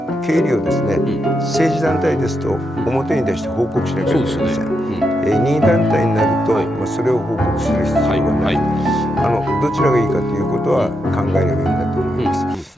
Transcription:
felt piano
0.08 F3
0.36 G#3 D4 B4
0.66 C#3 F4 C#5
0.97 G#3
1.24 C#3 G#4 F5
1.54 G#4 F5
1.86 F#2 A4 F#5
2.16 C#3
2.45 E3
2.77 C#4 A5
2.93 F#5
3.10 A3 E5
3.26 E5
3.43 C#5
3.76 F#1 F#2
4.01 C#5
4.07 C#3 B4
4.39 A3 C#5
4.70 F#4
5.01 C#4 E5
5.32 C#3 F#5
5.62 A1 A2 C#5 E5
5.90 E3 G#5
6.18 C#4 C#5 A5
6.50 A4
6.80 E4
7.08 E3
7.38 D1 D2
7.65 A2 D5
7.95 D3 E5
8.26 A3
8.55 F#3 G#5
8.85 A2 A5
9.17 C#2 G#5
9.22 F5
9.47 G#2 B5
9.78 C#3 F5 C#6
10.09 G#3
10.41 F3
10.73 G#2
11.04 F#1 F#2
11.35 C#3 E5
11.65 A3 F#5
11.97 F#4
12.25 C#4 G#5

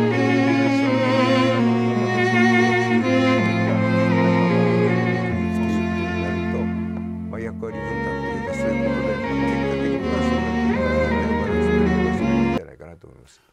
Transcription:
cello
Already playing: A#2 A#3 D#4 G#4
0.11 C#4 F#4
0.48 F4
0.68 C#4
0.85 A#2 C4 D#4
1.21 F4
1.57 A#3 F#4
1.94 G#3
2.29 A#3
3.03 A2 C4 F4
3.41 F3 C4
3.69 C#5
3.76 C5
4.13 A#4
4.49 A#2 C#4 G#4
4.89 F#4
5.30 F2 A3 F4
7.71 C#2 C#4 A#4
7.91 A#3
8.09 C#4
8.29 A#3
8.47 C#2 A#3 C#4 C#5
8.66 A#3
8.86 C#4 C5
9.05 A#3
9.23 C#2 C#4 A#4
9.42 A#3
9.63 C#4 G#4
9.81 A#3
10.00 D#2 F#3 C4 F#4
10.20 A#3
10.38 F#3 A#3
10.56 A#3
10.75 D#2 F#3 G#3 C5
10.93 A#3
11.10 F#3 A#4
11.29 A#3
11.47 D#2 F#3 G#4
11.67 A#3
11.84 F#3 F#4
12.03 A#3
12.19 C#2 A#3 C#4 F4
12.39 A#3
12.54 C4

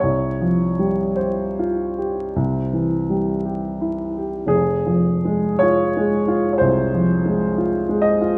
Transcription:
upright piano
0.00 C2 C#5
0.41 F3
0.79 G3
1.16 G4 C5
1.59 F4
1.98 G4
2.36 C2
2.73 E3
3.10 G3
3.45 G4
3.81 E4
4.17 G4
4.46 F1 G#4
4.86 F3
5.25 G#3
5.59 F4 C#5
5.97 G#3
6.28 F4
6.53 C#5
6.58 C2 C5
6.94 F3
7.26 G#3
7.58 F4
7.89 G#3
8.02 D#5
8.21 F4

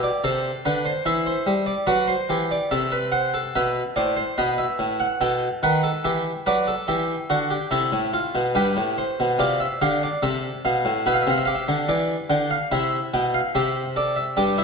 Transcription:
harpsichord
0.03 D5
0.24 C3 A4 C5
0.65 D3 B4
0.85 C5
1.06 E3 E4 E5
1.26 C5
1.46 G3
1.66 D5
1.87 F#3 F#4 B4
2.07 C5
2.29 E3 G4
2.51 D5
2.71 C3 A4 E5
2.92 B4
3.12 C5 F#5
3.34 A4
3.55 B2 B4 E5
3.96 A2 C5 D5
4.16 C5
4.38 B2 B4 D#5
4.58 E5
4.79 A2
5.00 F#5
5.21 B2 A4 G5
5.63 D#3 B4 F#5
5.83 A4
6.04 E3 G4 E5
6.46 F#3 B4 D5
6.67 A4
6.88 E3 G4 E5
7.30 D3 F#4
7.50 G4
7.71 C3 E4 A4
7.92 A2
8.13 F4
8.35 B2
8.55 G2 G4 B4
8.77 A2
8.98 C5
9.20 B2
9.39 C3 F4 D5
9.60 E5
9.82 D3 G4 F5
10.03 D5
10.23 C3 A4 E5
10.65 B2 F5
10.85 A2
11.06 B2 B4 E5
11.14 F5
11.22 E5
11.27 C3 F5
11.38 E5
11.45 G4 F5
11.55 E5
11.68 D3
11.88 E3 D5
12.30 D3 G5
12.51 F5
12.72 C3 E4 E5
13.14 B2 G5
13.34 F5
13.55 C3 G4 E5
13.96 A4 D5
14.16 E5
14.37 G2 G4 D5
14.58 E4

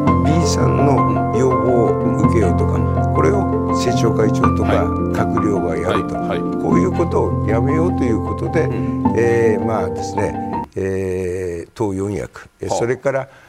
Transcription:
felt piano
0.06 F1 F2 C6
0.25 F5
0.30 C4
0.43 A4
0.61 C3
0.79 C3 F5
0.97 C6
1.16 F5
1.34 A4
1.51 C4 C6
1.68 F5
1.75 C3
1.88 A4
2.00 C4
2.05 C3
2.23 F1 F2 C6
2.42 F5
2.49 C3
2.59 A4
2.77 C3
2.97 C3 F5
3.15 C6
3.34 F5
3.52 A4
3.69 C4 C6
3.87 F5
3.94 C3
4.06 A4
4.21 C3 C4
4.42 F1 F2 D6
4.62 F5
4.68 D4
4.80 A4
4.99 F3
5.18 F3 F5
5.37 D6
5.56 F5
5.75 A4
5.95 D4 D6
6.14 F5
6.21 F3
6.34 A4
6.45 D4
6.52 F3
6.70 F1 F2 C6
6.92 G5
6.98 C4
7.11 A4
7.31 C3
7.49 C3 G5
7.69 C6
7.89 G5
8.08 A4
8.27 C4 C6
8.46 G5
8.54 C3
8.65 A4
8.78 C4
8.86 C3
9.05 G2 A5
9.23 G5
9.42 A#3 A#4
9.62 G5
9.79 A#4
9.98 G5
10.17 A5
10.34 G5
10.53 A#5

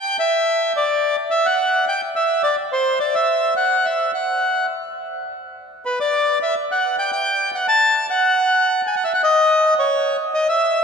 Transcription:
bandoneon
Already playing: G5
0.20 E5
0.77 D5
1.30 E5
1.46 F#5
1.88 G5
2.16 E5
2.43 D5
2.73 C5
3.00 D5
3.15 E5
3.57 F#5
3.85 E5
4.14 F#5
5.85 B4
6.00 D5
6.43 E5
6.71 F#5
6.99 G5
7.12 G5
7.55 F#5
7.68 A5
8.10 F#5
8.87 G#5
8.96 F#5
9.04 E5
9.14 F#5
9.24 D#5
9.79 C#5
10.34 D#5
10.49 E5

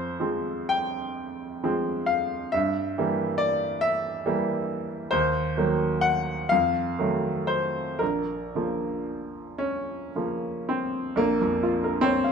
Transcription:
grand piano
Already playing: F2 C5
0.20 F3 G#3 C4
0.69 G5
1.64 F3 G#3 C4
2.06 F5
2.52 G2 E5
2.98 E3 G3 A#3
3.38 D5
3.81 E5
4.26 E3 G3 A#3
5.11 D#2 C5
5.57 D#3 F#3 A#3
6.01 F#5
6.49 F2 F5
6.99 D#3 F#3 A3
7.47 C5
7.99 A#1 A#4
8.55 C#3 F3 A#3
9.58 C#4
10.16 C#3 F3 A#3
10.69 C4
11.16 A#1 A#3
11.41 F2
11.63 F4
11.84 A#4
12.01 C4 C#5
12.24 F5

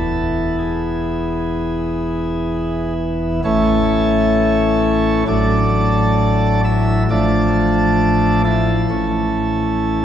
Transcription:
pipe organ
Already playing: E1 E2 E3 B3 E4 A4
0.59 G#4
3.44 A1 A2 E3 A3 C#4 E4 A4 C#5
5.27 A1 A2 F#3 A3 D4 A4 D5
6.64 E4 E5
7.10 A1 A2 F3 A3 D4 A4 D5
8.45 A3 E4 A4
8.90 A1 A2 E3 A3 C#4

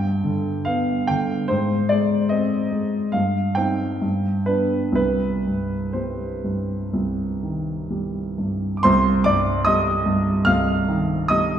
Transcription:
grand piano
Already playing: G2 G5
0.24 D3
0.65 B3 F5
1.07 D3 G5
1.48 G#2 C5
1.89 G#3 D5
2.29 C4 D#5
2.72 G#3
3.12 G2 F5
3.55 C4 D#4 G5
4.01 G2
4.46 B3 D4 B4
4.92 C2 B4
5.47 G2
5.93 G3 C5
6.44 G2
6.93 C2
7.43 D#3
7.91 G3
8.38 G2
8.77 D6
8.83 C2 C5 C6
9.24 G2 D5 D6
9.65 G3 D#5 D#6
10.06 G2
10.45 C2 F5 F6
10.88 D#3
11.28 G3 D#5 D#6

